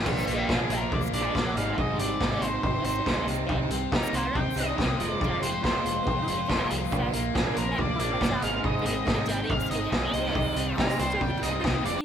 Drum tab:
CC |x---------------|----------------|----------------|----------------|
HH |--x---x---x---x-|--x---x---x---x-|--x---x---x---x-|--x---x---x---x-|
SD |----o-------o---|----o-------o---|----o-------o---|----o-------o---|
BD |o---o---o---o---|o---o---o---o---|o---o---o---o---|o---o---o---o---|

CC |----------------|----------------|----------------|
HH |--x---x---x---x-|--x---x---x---x-|--x---x---x---x-|
SD |----o-------o---|----o-------o--o|----o-------o--o|
BD |o---o---o---o---|o---o---o---o---|o---o---o---o---|